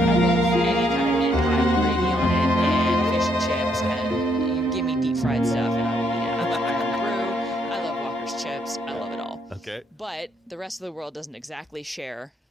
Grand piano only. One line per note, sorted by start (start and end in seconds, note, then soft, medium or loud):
0.00 1.29 C#2 medium
0.00 0.25 A#3 medium
0.16 0.45 F4 medium
0.35 0.65 A#4 soft
0.55 0.85 F4 medium
0.75 1.05 F5 medium
0.94 1.25 A#5 soft
1.13 1.33 A#4 soft
1.33 2.16 D#2 medium
1.56 1.89 C4 soft
1.76 2.10 D#4 soft
1.99 2.19 F#4 soft
2.22 5.20 F2 medium
2.43 2.78 C4 soft
2.66 3.02 D#4 soft
2.88 3.25 F4 soft
3.12 3.49 C5 soft
3.35 3.74 D#5 soft
3.61 4.00 F5 soft
3.84 4.26 C5 soft
4.10 4.54 F4 soft
4.37 4.83 D#4 soft
4.67 5.11 C4 soft
4.95 5.22 C3 soft
5.23 9.35 A#2 soft
5.30 9.42 A#3 soft
5.37 9.48 C#4 soft
5.44 9.55 F4 soft
5.51 9.63 C#5 soft